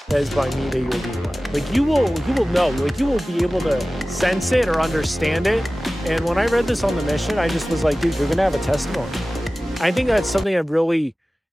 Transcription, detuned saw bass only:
0.22 F1
0.52 F1
1.34 F1
2.16 C2
2.57 F1
3.51 F1
3.80 F1
4.63 F1
5.45 C2
6.79 A#1
7.09 A#1
7.92 A#1
8.74 F1
9.15 A#1
10.08 A#1
10.38 A#1

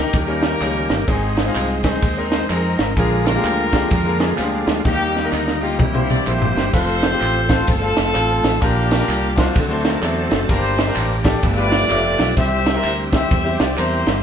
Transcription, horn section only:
Already playing: D#4
0.14 C#4 G4 A#4
1.07 C4 D#4 G#4
1.84 D#4 G#4 C5
2.31 C5
2.48 D#4 A#4
2.96 D4 F4 G#4
3.25 D4 F4 A#4
3.91 D4 F4 A#4
4.21 D4 F4 G#4
4.85 A#3 D#4 G4
5.32 D#4
5.62 F4
5.81 G3 A#3 E4
6.10 D5
6.27 E4 G4 C5
6.74 F4 A4 C5
7.69 C4 F4 A4
8.62 A#3 D4 G4
9.39 A3 C4 F#4
9.86 A#4
10.04 F#4 A4 C5
10.50 G4 C5
11.44 F4 B4 D5
12.37 G4 C5 E5
13.13 G4 C5 E5
13.59 D5
13.78 E4 G4 C5

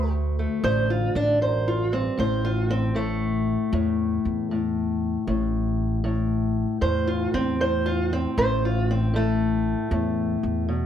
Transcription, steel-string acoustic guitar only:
Already playing: D2 A3 C5
0.39 A3
0.64 D2 C5
0.90 F4
1.16 D4
1.41 F#2 C5
1.68 F4
1.92 G2 C4
2.18 A2 C5
2.45 F4
2.71 C4
2.95 A2 A3
3.73 A2
4.51 A2
5.27 A2
6.04 A2
6.81 A2 C5
7.08 F4
7.34 C4
7.60 A2 C5
7.86 F4
8.13 C4
8.38 A2 C5
8.65 F4
8.91 C4
9.14 A2 A3
9.92 A2
10.69 B2

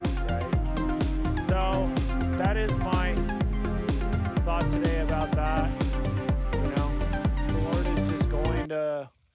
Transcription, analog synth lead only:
Already playing: F4
0.53 D#4
1.49 C4
2.93 G#3
3.41 G#3
4.37 D4
5.33 C4
6.77 D4
7.25 D4
8.21 F4

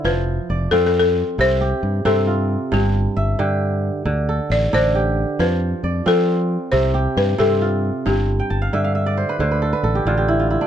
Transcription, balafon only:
0.05 B4
0.71 A4
0.86 A4
1.00 A4
1.41 C5
2.06 A4
2.74 G4
4.52 D5
4.74 C5
5.40 B4
6.08 A4
6.72 C5
7.17 B4
7.40 A4
8.07 G4

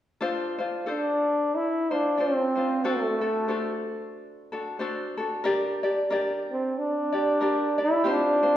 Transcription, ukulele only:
0.21 D4 F4 A4 C5
0.58 D4 F4 C5
0.86 D4 A4 C5
1.91 D4 F4 C5
2.17 D4 F4 A4 C5
2.55 D4 F4 C5
2.84 D4 F#4 A4 C5
3.21 D4 F#4 A4
3.48 D4 F#4 A4 C5
4.52 D4 F#4 A4
4.79 D4 F#4 A4 C5
5.17 D4 F#4 A4
5.44 D4 G4 A#4 D5
5.83 D4 G4 D5
6.10 D4 G4 A#4 D5
7.12 D4 G4 D5
7.41 D4 G4 A#4 D5
7.78 D4 G4 D5
8.04 C4 F4 G4 C5
8.43 C4 F4 C5

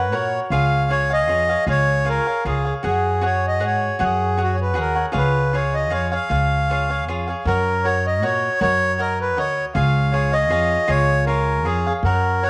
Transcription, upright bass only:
Already playing: F#2
0.13 A#2
0.50 C#2
1.29 F2
1.67 C#2
2.45 C#2
2.84 F#2
3.62 G#2
4.00 F#2
4.77 D#2
5.14 C#2
5.91 F2
6.30 C#2
7.07 F2
7.45 F#2
8.23 A#2
8.61 F#2
9.37 D2
9.75 C#2
10.50 F2
10.89 C#2
11.64 F2
12.03 F#2

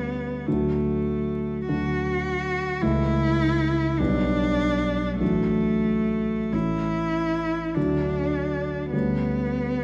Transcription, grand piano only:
Already playing: D2 G3 A3 C#4
0.48 D2 F#3 A3 D4
1.69 D2 F#3 A3 D4
2.82 C#2 E3 A3 E4
4.00 B1 G3 B3
5.20 A1 F#3 A3 D4
6.52 A1 E3 A3 C#4
7.76 D2 F#3 A3 D4
8.93 D2 G3 A3 C#4

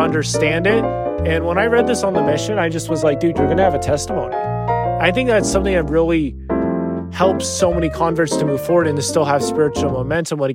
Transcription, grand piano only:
0.34 D4 A4 A#4 D5
0.46 E4 E5
0.69 A3 C4 D4 G4
0.83 F4 C5 D5 F5
1.05 D4 G#4 B4 D5
1.56 E4 G#4 B4 E5
1.77 G#3 B3 D4 F#4 B4 D5 F#5
2.14 G#3 B3 C#4 D#4 G#4 D5 E5 G#5
2.27 E4 B4 C#5 E5
2.89 D#4 D#5
3.02 E4 B4 C#5 E5
3.35 F#3 A3 C4 D#4 F#4 C5 D#5 F#5
3.62 F4 A4 C5 F5
4.09 F#4 C5 D#5 F#5
4.32 G#4 D#5 F5 G#5
4.68 A#4 D#5 F5 A#5
4.83 F4 C5 C#5 F5
5.39 G3 A#3 C#4 E4
6.49 F2 G3 A3 C4 E4
7.22 G3 A3 C4 E4
7.38 C5
7.60 D5
7.72 D#5
7.95 F#4
8.09 A4
8.31 F#3 A3 C4 D#4 C5
8.48 D5
8.69 C5
8.83 A#4
9.09 D4
9.20 F4
9.40 A3 A#3 C4 F4 A4
9.55 A#4
9.75 G#3 C4 D4 F4

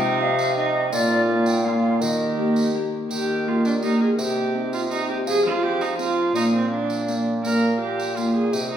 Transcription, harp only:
Already playing: C3 C5
0.20 D#4 D#5
0.56 D#4 D#5
0.92 A#2
1.28 A#3 F4 A#4
1.64 A#3 F4 A#4
2.01 D#3
2.38 A#3 G4 A#4
2.74 A#3 G4 A#4
3.11 D#3
3.47 A#3 D#4 G4
3.83 A#3 D#4 G4
4.20 C3
4.54 C4 D#4 G4
4.90 C4 D#4 G4
5.27 F3
5.63 C4 F4
5.99 C4 F4
6.32 A#2 A#3
6.37 F4
7.08 A#3 F4
7.44 A#3 F4
8.17 A#3 F4
8.54 C3

